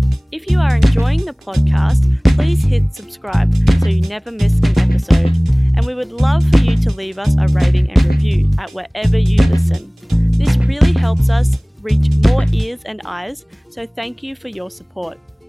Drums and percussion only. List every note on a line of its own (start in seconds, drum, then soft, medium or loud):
0.12 closed hi-hat medium
0.48 closed hi-hat medium
0.70 closed hi-hat medium
0.82 kick loud
0.82 snare loud
0.82 closed hi-hat loud
1.06 closed hi-hat medium
1.18 closed hi-hat loud
1.41 closed hi-hat soft
1.54 closed hi-hat loud
1.77 closed hi-hat soft
1.89 closed hi-hat medium
2.25 kick loud
2.25 snare loud
2.25 closed hi-hat loud
2.49 closed hi-hat medium
2.60 closed hi-hat medium
2.96 closed hi-hat medium
3.33 closed hi-hat medium
3.55 closed hi-hat medium
3.67 kick loud
3.67 snare loud
3.67 closed hi-hat loud
3.91 closed hi-hat medium
4.03 closed hi-hat loud
4.27 closed hi-hat soft
4.39 closed hi-hat loud
4.62 snare medium
4.62 closed hi-hat soft
4.75 snare medium
4.75 closed hi-hat medium
5.11 kick loud
5.11 snare loud
5.11 closed hi-hat loud
5.34 closed hi-hat soft
5.46 closed hi-hat medium
5.82 closed hi-hat medium
6.18 closed hi-hat medium
6.40 closed hi-hat medium
6.53 kick loud
6.53 snare loud
6.53 closed hi-hat loud
6.77 closed hi-hat medium
6.89 closed hi-hat loud
7.12 closed hi-hat soft
7.25 closed hi-hat medium
7.48 closed hi-hat medium
7.60 snare medium
7.60 closed hi-hat medium
7.96 kick loud
7.96 snare loud
7.96 closed hi-hat loud
8.19 closed hi-hat soft
8.31 closed hi-hat medium
8.67 closed hi-hat medium
9.04 closed hi-hat medium
9.26 closed hi-hat medium
9.38 kick loud
9.38 snare loud
9.38 closed hi-hat loud
9.62 closed hi-hat medium
9.74 closed hi-hat loud
9.97 closed hi-hat soft
10.10 closed hi-hat medium
10.33 closed hi-hat medium
10.45 snare medium
10.45 closed hi-hat medium
10.81 kick loud
10.81 snare loud
10.81 closed hi-hat loud
11.05 closed hi-hat soft
11.17 open hi-hat medium
11.53 closed hi-hat medium
11.89 closed hi-hat medium
12.11 closed hi-hat medium
12.23 kick loud
12.23 snare loud
12.23 closed hi-hat medium
12.47 closed hi-hat medium
12.60 closed hi-hat loud